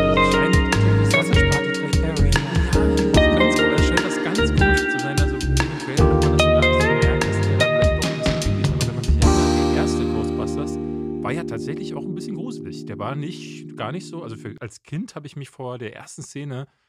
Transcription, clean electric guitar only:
0.00 0.13 D#5 medium
0.17 0.33 C5 medium
0.34 1.16 A#4 medium
1.14 1.20 C#5 medium
1.36 2.12 A#4 medium
3.17 3.37 D#5 medium
3.40 3.55 C5 medium
3.59 4.34 A#4 medium
4.38 4.44 A#4 medium
4.61 5.37 G4 medium
6.40 6.62 D#5 medium
6.62 6.80 C5 medium
6.80 7.63 A#4 medium
7.61 8.78 D#5 medium

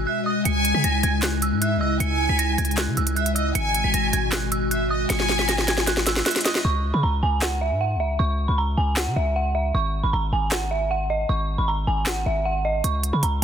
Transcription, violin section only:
0.07 0.25 E5 medium
0.26 0.44 D#5 medium
0.45 1.19 G#5 loud
1.61 1.80 E5 medium
1.81 1.99 D#5 medium
2.00 2.74 G#5 loud
3.17 3.35 E5 medium
3.36 3.54 D#5 medium
3.55 4.29 G#5 loud
4.71 4.90 E5 medium
4.90 5.09 D#5 medium
5.10 5.83 G#5 loud
6.26 6.44 E5 medium
6.45 6.63 D#5 medium

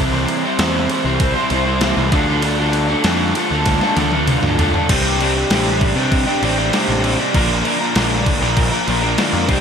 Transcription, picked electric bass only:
0.00 0.25 C2 medium
0.59 0.86 E2 loud
1.05 1.32 C2 medium
1.51 1.92 C2 medium
1.97 2.11 C2 medium
2.12 2.94 D2 loud
3.04 3.32 F2 loud
3.51 3.78 D2 medium
3.97 4.38 D2 loud
4.43 4.70 D2 medium
4.89 5.43 C2 medium
5.50 5.91 A1 medium
5.96 6.23 C3 medium
6.42 6.70 A1 medium
6.88 7.16 A1 medium
7.34 7.62 A#1 medium
7.96 8.23 A#1 medium
8.42 8.69 A#1 loud
8.88 9.15 A#1 loud
9.33 9.47 F2 loud
9.49 9.61 C2 loud

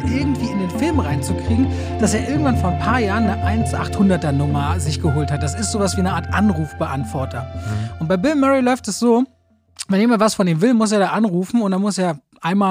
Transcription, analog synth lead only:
0.00 0.41 A5 loud
0.40 0.75 B5 loud
0.76 1.49 A5 loud
1.47 1.82 G5 loud
1.83 4.64 F5 loud
5.04 6.13 F5 loud
6.12 7.20 G5 loud
7.19 7.54 E5 loud
7.55 9.09 F5 loud
9.09 10.00 E5 loud

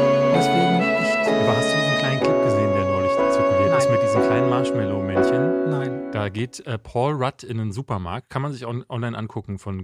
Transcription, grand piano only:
0.00 2.23 C#3 medium
0.00 0.32 A3 medium
0.00 0.33 C#4 medium
0.00 0.33 E4 medium
0.00 0.28 F#4 medium
0.00 0.34 G#4 medium
0.32 1.21 A3 medium
0.32 1.22 C#4 medium
0.32 1.22 E4 medium
0.32 1.22 G#4 medium
1.26 2.16 A3 medium
1.26 2.16 C#4 medium
1.26 2.17 E4 medium
1.26 2.17 G#4 medium
2.20 3.62 B2 medium
2.20 3.12 B3 medium
2.20 3.13 C#4 medium
2.20 3.13 E4 medium
2.20 3.13 G#4 medium
3.17 4.10 B3 medium
3.17 4.11 C#4 medium
3.17 4.11 E4 medium
3.17 4.11 B4 medium
4.15 5.10 B3 medium
4.15 5.11 C#4 medium
4.15 5.11 E4 medium
4.15 5.11 F#4 medium
5.15 6.12 B3 medium
5.15 6.13 C#4 medium
5.15 6.13 E4 medium
5.15 6.13 F#4 medium

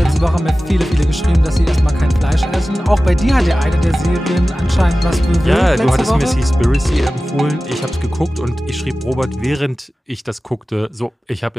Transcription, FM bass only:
0.00 0.24 D#2 medium
0.27 0.36 D#2 medium
1.24 1.42 C#2 loud
1.46 1.64 G#1 medium
1.67 1.97 C#2 medium
2.00 2.09 C#2 medium
2.97 3.15 C#2 loud
3.18 3.36 G#1 medium
3.40 3.69 C#2 medium
3.72 3.81 C#2 medium
4.69 4.87 C#2 loud
4.91 5.09 G#1 medium
5.13 5.42 C#2 medium
5.45 5.54 C#2 medium
6.42 6.60 C#2 loud
6.64 6.82 G#1 medium
6.85 7.07 C#2 medium
7.93 9.58 D#2 medium

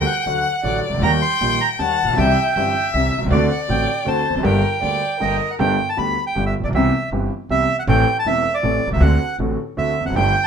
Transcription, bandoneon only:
0.07 0.80 F#5 loud
1.03 1.12 A#5 loud
1.22 1.62 C6 loud
1.61 1.70 A#5 loud
1.79 2.19 A5 loud
2.18 2.90 G5 loud
2.93 3.20 E5 medium
3.32 3.49 D5 medium
3.52 3.60 F#5 medium
3.70 4.09 G5 medium
4.08 4.35 A5 medium
4.36 4.44 A5 medium
4.45 5.37 G5 medium
5.22 5.51 D#5 medium
5.51 5.55 F#5 medium
5.60 5.89 G5 loud
5.89 5.98 A5 medium
5.98 6.25 B5 loud
6.27 6.44 G5 medium
6.46 6.55 E5 medium
6.64 6.68 D5 medium
6.75 7.10 E5 medium
7.51 7.77 E5 loud
7.79 7.83 F#5 medium
7.89 8.17 G5 loud
8.19 8.27 A5 loud
8.27 8.55 E5 loud
8.54 8.89 D5 medium
8.93 9.02 E5 medium
9.01 9.36 F#5 loud
9.78 10.04 E5 medium
10.06 10.15 F#5 medium
10.16 10.45 G5 loud

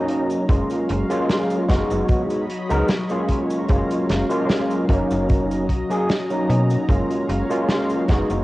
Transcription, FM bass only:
0.49 0.63 F#1 loud
0.90 1.04 F#1 loud
1.70 1.84 F#1 medium
1.91 2.04 F#1 medium
2.71 2.83 C#2 medium
3.70 3.84 F#1 loud
4.10 4.24 F#1 loud
4.89 5.03 F#1 medium
5.11 5.71 F#1 medium
5.69 5.83 B1 medium
6.50 6.77 B2 medium
6.89 7.03 F#1 loud
7.29 7.43 F#1 loud
8.09 8.24 F#1 medium
8.31 8.43 F#1 medium

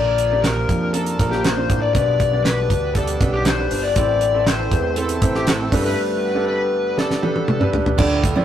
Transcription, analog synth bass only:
0.00 0.66 A#1 medium
0.69 1.16 F2 medium
1.19 1.66 A#1 loud
1.70 1.93 A1 medium
1.95 2.72 B1 loud
2.70 3.17 D2 medium
3.21 3.68 B1 medium
3.71 3.95 G1 medium
3.96 4.68 A1 medium
4.71 5.18 E2 loud
5.22 5.69 A1 medium
5.72 5.96 G1 loud
7.99 8.34 D2 loud
8.36 8.44 F2 medium

